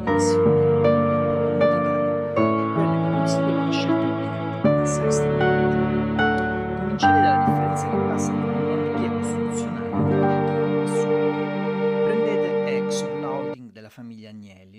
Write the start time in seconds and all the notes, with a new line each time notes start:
0.06 G2 F3 A#3 A#4
0.45 D3
0.84 A#3 D5
1.61 D4 D5
2.36 A2 E3 C#4 C#5
2.75 E3
3.13 C#4
3.88 E4
4.63 D2 A2 D3 F#3 D5
5.02 A3
5.40 F#4 F#5
6.19 A4 F#5
7.02 G2 D3 A#3 G5
7.47 D3
7.93 G3
8.94 A#3
9.93 G2
9.99 D3
10.05 G3 A#3 D4 A#4
10.11 G4
10.17 D5
10.23 G5